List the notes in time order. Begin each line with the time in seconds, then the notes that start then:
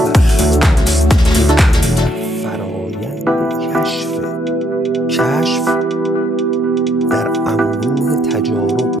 Already playing: A3 D4 E4 F#4 A4 C#5 E5 F#5
0.05 shaker
0.14 kick, closed hi-hat, open hi-hat, shaker
0.29 snare, open hi-hat, shaker
0.39 D2, closed hi-hat, open hi-hat, shaker
0.53 closed hi-hat, shaker
0.63 kick, snare, clap, closed hi-hat, shaker
0.77 snare, closed hi-hat, shaker
0.87 D2, snare, closed hi-hat, open hi-hat, shaker
1.01 closed hi-hat, shaker
1.10 D2, kick, snare, closed hi-hat, shaker
1.18 snare, closed hi-hat
1.25 snare, closed hi-hat, shaker
1.30 snare, closed hi-hat
1.35 D2, snare, closed hi-hat, open hi-hat, shaker
1.49 D4 E4 F#4 A4, snare, closed hi-hat, shaker
1.59 D2, kick, snare, clap, closed hi-hat, shaker
1.73 snare, closed hi-hat, shaker
1.83 E1, snare, open hi-hat, shaker
1.96 snare, closed hi-hat, shaker
2.07 B3 E4 G4 E5, closed hi-hat, crash
2.21 closed hi-hat
2.55 closed hi-hat
2.69 closed hi-hat
2.82 B4
2.93 closed hi-hat
3.03 closed hi-hat
3.17 closed hi-hat
3.27 B3 E4 G4 B4
3.51 closed hi-hat
3.65 G4, closed hi-hat
3.75 B3 E4 G4 B4
3.89 closed hi-hat
3.99 closed hi-hat
4.13 closed hi-hat
4.47 closed hi-hat
4.61 closed hi-hat
4.85 closed hi-hat
4.95 closed hi-hat
5.09 closed hi-hat
5.19 B3 E4 G4 B4
5.43 closed hi-hat
5.57 closed hi-hat
5.67 B3 E4 G4 B4
5.81 closed hi-hat
5.91 F#5, closed hi-hat
6.05 closed hi-hat
6.39 closed hi-hat
6.53 closed hi-hat
6.77 closed hi-hat
6.87 closed hi-hat
7.01 closed hi-hat
7.11 B3 E4 G4 B4
7.35 closed hi-hat
7.49 closed hi-hat
7.59 B3 E4 G4 B4
7.73 closed hi-hat
7.83 closed hi-hat
7.97 closed hi-hat
8.31 closed hi-hat
8.45 closed hi-hat
8.69 closed hi-hat
8.79 closed hi-hat
8.93 closed hi-hat